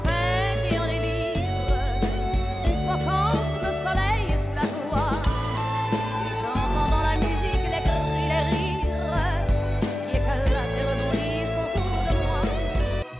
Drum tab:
CC |----------------|----------------|x---------------|----------------|
HH |xxxxx-xxxxxxxxxx|xxxxxxx-x-x-x---|xxxxx-xxxxxxxxxx|xxxxxxx-x-x-x-xx|
SD |---oo-------o---|----o-------o-oo|----o-------o---|---oo-------o---|
BD |o---------o---o-|o---------o-----|o---------o---o-|o---------o---o-|

CC |----------------|
HH |xxxxx-xxxxxxxxxx|
SD |---oo-------o---|
BD |o---------o---o-|